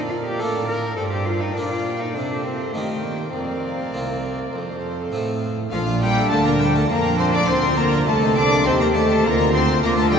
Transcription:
0.00 0.35 A#2 soft
0.00 0.39 A#2 medium
0.00 0.98 A#4 soft
0.00 0.96 D5 medium
0.00 0.38 F5 soft
0.08 0.14 F4 medium
0.25 0.41 G4 medium
0.39 0.94 A2 soft
0.39 0.98 A2 medium
0.39 0.82 A#3 soft
0.39 0.82 D4 soft
0.39 0.67 A4 medium
0.39 0.96 F5 soft
0.67 0.96 A#4 medium
0.96 1.55 G2 medium
0.96 1.53 G2 soft
0.96 1.02 A4 medium
0.96 1.55 C5 soft
0.96 1.56 D5 soft
0.96 2.72 G5 soft
1.11 1.27 G4 medium
1.25 1.41 F4 medium
1.40 1.57 D#4 medium
1.55 2.11 A#2 soft
1.55 2.14 A#2 soft
1.55 1.99 A#3 soft
1.55 1.70 D4 medium
1.55 2.00 D4 soft
1.55 2.15 A#4 soft
1.55 2.14 D5 soft
1.70 2.01 F4 medium
1.99 2.15 D#4 medium
2.13 2.74 C3 medium
2.13 2.70 C3 soft
2.13 2.45 D4 medium
2.13 2.73 A4 soft
2.13 3.34 C5 soft
2.43 2.73 C4 medium
2.72 3.30 D#3 soft
2.72 3.34 D#3 soft
2.72 3.05 A3 medium
2.72 3.18 A#3 soft
2.72 3.18 D#4 soft
2.72 3.33 G4 soft
2.72 3.32 G5 soft
3.03 3.33 A#3 medium
3.33 3.89 F2 soft
3.33 3.92 F2 medium
3.33 5.08 C4 medium
3.33 4.50 A#4 medium
3.33 4.51 D5 soft
3.33 4.52 F5 soft
3.94 4.49 C2 soft
3.94 4.52 C2 soft
3.94 4.37 A#3 soft
3.94 4.37 C4 soft
4.52 5.11 F2 soft
4.52 5.08 F2 soft
4.52 5.51 A4 soft
4.52 5.52 C5 soft
4.52 5.50 F5 soft
5.12 5.67 A2 soft
5.12 5.72 A2 medium
5.12 5.55 A3 soft
5.12 5.55 C4 soft
5.71 6.26 A#1 medium
5.71 6.27 A#2 medium
5.71 5.80 F3 medium
5.71 6.85 D4 medium
5.71 5.99 F4 medium
5.71 5.99 F5 medium
5.87 6.02 F4 medium
6.00 6.32 G3 medium
6.00 6.17 A#3 medium
6.00 6.31 G4 medium
6.00 6.30 G5 loud
6.16 6.31 A3 soft
6.30 6.88 D2 medium
6.30 6.88 D3 medium
6.30 6.86 D3 medium
6.30 6.45 A3 medium
6.30 6.47 A#3 medium
6.30 6.46 A4 medium
6.30 6.45 A5 loud
6.45 6.52 A#3 medium
6.45 6.61 A#4 medium
6.45 6.60 A#5 medium
6.60 6.76 G3 medium
6.60 6.75 G4 medium
6.60 6.75 C5 soft
6.60 6.75 G5 medium
6.74 6.87 A3 medium
6.74 6.90 A4 medium
6.74 6.91 A#4 medium
6.74 6.90 A5 medium
6.88 7.48 F2 medium
6.88 7.48 F3 medium
6.88 7.44 F3 medium
6.88 7.19 A#3 medium
6.88 7.47 D4 medium
6.88 7.19 A#4 medium
6.88 7.19 A#5 loud
7.04 7.20 F4 medium
7.17 7.34 A#3 medium
7.17 7.33 C4 medium
7.17 7.33 C5 medium
7.17 7.25 C6 loud
7.31 7.48 A3 medium
7.31 7.49 D4 medium
7.31 7.49 D5 medium
7.31 7.48 D6 medium
7.47 8.06 D2 medium
7.47 8.07 D3 medium
7.47 8.03 D3 medium
7.47 7.63 A#3 medium
7.47 7.78 C4 medium
7.47 8.07 F4 medium
7.47 7.78 C5 medium
7.47 7.77 C6 loud
7.62 7.78 A#4 medium
7.77 8.07 A#3 medium
7.77 8.06 A#4 medium
7.77 7.92 C5 soft
7.77 8.07 A#5 loud
7.92 8.07 A#4 medium
8.06 8.64 C2 medium
8.06 8.61 C3 medium
8.06 8.64 C3 medium
8.06 8.38 A3 medium
8.06 8.66 A4 medium
8.06 8.36 A4 medium
8.06 8.36 A5 loud
8.21 8.37 D#4 medium
8.35 8.51 C4 medium
8.35 8.67 D4 medium
8.35 8.66 D5 medium
8.35 8.65 D6 loud
8.50 8.65 A#3 soft
8.65 9.24 D#2 medium
8.65 9.20 D#3 medium
8.65 9.24 D#3 medium
8.65 8.81 C4 medium
8.65 8.82 C4 medium
8.65 9.24 G4 medium
8.65 8.81 C5 medium
8.65 8.80 C6 medium
8.80 8.96 A#3 medium
8.80 8.95 A#4 medium
8.80 8.96 C5 medium
8.80 8.86 A#5 loud
8.94 9.25 A3 medium
8.94 9.24 A4 medium
8.94 9.09 D5 soft
8.94 9.24 A5 loud
9.10 9.25 C5 medium
9.23 9.81 D2 medium
9.23 9.82 D2 medium
9.23 9.79 D2 medium
9.23 9.52 A#3 medium
9.23 9.81 F4 medium
9.23 9.54 A#4 medium
9.23 9.54 A#5 loud
9.40 9.55 A#4 medium
9.52 9.82 C4 medium
9.52 9.70 D4 medium
9.52 9.83 C5 medium
9.52 9.82 C6 loud
9.69 9.83 C4 medium
9.82 10.19 D2 medium
9.82 10.19 D3 medium
9.82 9.96 A#3 medium
9.82 9.99 D4 medium
9.82 10.19 F4 medium
9.82 9.97 A#4 medium
9.82 9.89 A#5 loud
9.96 10.03 A3 medium
9.96 10.12 A4 medium
9.96 10.13 D5 medium
9.96 10.12 A5 loud
10.11 10.17 G3 medium
10.11 10.19 G4 medium
10.11 10.19 D#5 medium
10.11 10.19 G5 loud

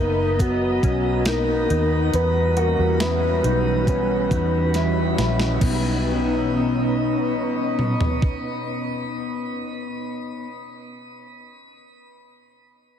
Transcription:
0.00 0.79 F#1 medium
0.00 2.09 B3 medium
0.00 0.39 D#4 medium
0.00 0.43 A#4 loud
0.00 2.09 D#5 medium
0.39 0.83 B3 medium
0.39 1.29 F#4 medium
0.39 kick medium
0.39 closed hi-hat medium
0.83 1.66 B1 medium
0.83 1.27 C#4 medium
0.83 kick medium
0.83 closed hi-hat soft
1.25 1.69 D#4 medium
1.25 1.92 A#4 medium
1.25 snare medium
1.25 closed hi-hat medium
1.70 2.11 D#2 medium
1.70 2.13 D#4 medium
1.70 closed hi-hat soft
2.12 2.75 E2 medium
2.12 5.57 E3 medium
2.12 5.57 G3 medium
2.12 5.57 C#4 medium
2.12 5.57 F#4 medium
2.12 2.60 B4 medium
2.12 closed hi-hat soft
2.57 3.00 F#4 medium
2.57 3.03 A#4 medium
2.57 closed hi-hat soft
2.79 3.41 E2 medium
3.00 3.44 E4 medium
3.00 3.88 B4 medium
3.00 snare medium
3.00 closed hi-hat medium
3.44 4.27 B1 medium
3.44 3.87 D#4 medium
3.44 closed hi-hat soft
3.87 4.31 C#4 medium
3.87 4.71 B4 medium
3.87 kick medium
3.87 closed hi-hat medium
4.31 5.14 E2 medium
4.31 4.75 D#4 medium
4.31 kick medium
4.31 closed hi-hat soft
4.74 5.17 E4 medium
4.74 snare soft
4.74 closed hi-hat medium
5.18 5.59 A#1 medium
5.18 5.61 E4 medium
5.18 snare medium
5.18 closed hi-hat soft
5.40 snare medium
5.60 10.46 B1 medium
5.60 9.84 B2 medium
5.60 9.85 B3 medium
5.60 10.46 B3 medium
5.60 9.85 C#4 medium
5.60 9.85 D#4 medium
5.60 9.85 A#5 medium
5.60 kick medium
5.60 crash medium
5.65 10.50 D#4 medium
5.65 5.73 F#4 medium
5.74 10.58 B4 medium
7.79 mid tom soft
8.01 floor tom medium
8.22 kick medium

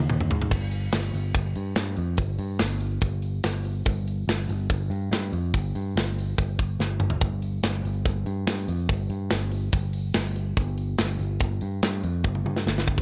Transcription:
0.10 0.29 D#2 medium
0.10 mid tom medium
0.21 mid tom medium
0.30 0.50 G#2 medium
0.30 floor tom medium
0.42 floor tom medium
0.51 0.88 G1 medium
0.51 kick loud
0.51 crash loud
0.71 open hi-hat medium
0.92 1.11 G1 medium
0.92 snare loud
0.92 open hi-hat medium
1.14 1.32 G1 medium
1.14 open hi-hat medium
1.35 1.53 G1 medium
1.35 kick loud
1.35 open hi-hat medium
1.55 1.74 G2 medium
1.55 open hi-hat medium
1.76 1.95 G2 medium
1.76 snare loud
1.76 open hi-hat medium
1.97 2.16 F2 medium
1.97 open hi-hat medium
2.17 2.37 G1 medium
2.17 kick loud
2.17 open hi-hat medium
2.39 2.57 G2 medium
2.39 open hi-hat medium
2.59 2.97 G1 loud
2.59 snare loud
2.59 open hi-hat medium
2.80 open hi-hat medium
3.01 3.39 G1 medium
3.01 kick loud
3.01 open hi-hat medium
3.22 open hi-hat medium
3.44 3.81 G1 medium
3.44 snare loud
3.44 open hi-hat medium
3.65 open hi-hat medium
3.85 4.23 G1 loud
3.85 kick loud
3.85 open hi-hat medium
4.08 open hi-hat medium
4.28 4.46 G1 medium
4.28 snare loud
4.28 open hi-hat medium
4.49 4.68 G1 medium
4.49 open hi-hat medium
4.70 4.89 G1 medium
4.70 kick loud
4.70 open hi-hat medium
4.90 5.09 G2 medium
4.90 open hi-hat medium
5.11 5.30 G2 medium
5.11 snare loud
5.11 open hi-hat medium
5.33 5.51 F2 medium
5.33 open hi-hat medium
5.54 5.72 G1 loud
5.54 kick loud
5.54 open hi-hat medium
5.75 5.94 G2 medium
5.75 open hi-hat medium
5.96 6.33 G1 medium
5.96 snare loud
5.96 open hi-hat medium
6.19 open hi-hat medium
6.38 6.75 G1 medium
6.38 kick loud
6.38 open hi-hat medium
6.59 kick medium
6.59 open hi-hat medium
6.79 7.17 G1 medium
6.79 snare medium
7.00 mid tom medium
7.10 floor tom medium
7.21 7.59 G1 loud
7.21 kick loud
7.21 open hi-hat medium
7.42 open hi-hat medium
7.63 7.82 G1 medium
7.63 snare loud
7.63 open hi-hat medium
7.84 8.03 G1 medium
7.84 open hi-hat medium
8.05 8.24 G1 medium
8.05 kick loud
8.05 open hi-hat medium
8.26 8.45 G2 medium
8.26 open hi-hat medium
8.47 8.66 G2 medium
8.47 snare loud
8.47 open hi-hat medium
8.68 8.87 F2 medium
8.68 open hi-hat medium
8.89 9.08 G1 loud
8.89 kick loud
8.89 open hi-hat medium
9.10 9.29 G2 medium
9.10 open hi-hat medium
9.30 9.68 G1 medium
9.30 snare loud
9.30 open hi-hat medium
9.51 open hi-hat medium
9.72 10.10 G1 medium
9.72 kick loud
9.72 open hi-hat medium
9.93 open hi-hat medium
10.14 10.52 G1 medium
10.14 snare loud
10.14 open hi-hat medium
10.36 open hi-hat medium
10.57 10.94 G1 medium
10.57 kick loud
10.57 open hi-hat medium
10.78 open hi-hat medium
10.98 11.17 G1 medium
10.98 snare loud
10.98 open hi-hat medium
11.19 11.38 G1 medium
11.19 open hi-hat medium
11.40 11.59 G1 medium
11.40 kick loud
11.40 open hi-hat medium
11.61 11.80 G2 medium
11.61 open hi-hat medium
11.83 12.01 G2 medium
11.83 snare loud
11.83 open hi-hat medium
12.03 12.22 F2 medium
12.03 open hi-hat medium
12.24 12.43 G1 loud
12.24 kick loud
12.24 high tom medium
12.35 high tom medium
12.45 12.64 G2 medium
12.45 high tom medium
12.56 snare medium
12.66 13.02 G1 loud
12.66 snare medium
12.78 snare medium
12.88 kick medium
12.98 kick medium

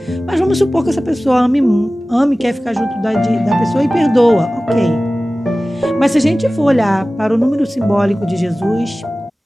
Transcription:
0.00 2.73 A4 soft
0.00 2.86 C5 medium
0.08 3.11 F2 soft
0.46 1.96 C3 soft
0.85 2.35 A3 soft
1.62 3.10 F4 medium
2.40 3.13 C4 soft
2.76 3.15 G5 medium
3.15 4.66 A#2 medium
3.15 4.64 D5 medium
3.15 3.53 F5 medium
3.51 5.02 F3 soft
3.51 3.91 A5 medium
3.91 5.41 D4 soft
3.91 4.31 G5 medium
4.29 4.69 F5 medium
4.68 6.19 A#2 medium
4.68 6.20 A#4 medium
4.68 5.47 E5 medium
5.46 6.21 F3 soft
5.46 5.85 D5 medium
5.83 7.37 E4 soft
5.83 6.97 C#5 medium
6.23 7.80 A2 medium
6.63 8.17 E3 soft
7.02 8.57 C#4 soft
7.41 7.78 C#5 soft
7.81 9.30 A2 soft
7.81 8.18 E5 medium
8.22 8.59 F5 soft
8.62 9.30 E3 soft
8.62 9.00 G5 medium
9.03 9.30 F5 medium

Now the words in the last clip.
Mas vamos supor que essa pessoa ame, ame quer ficar junto da, de, da pessoa e perdoa. Ok. Mas se a gente for olhar para o número simbólico de Jesus,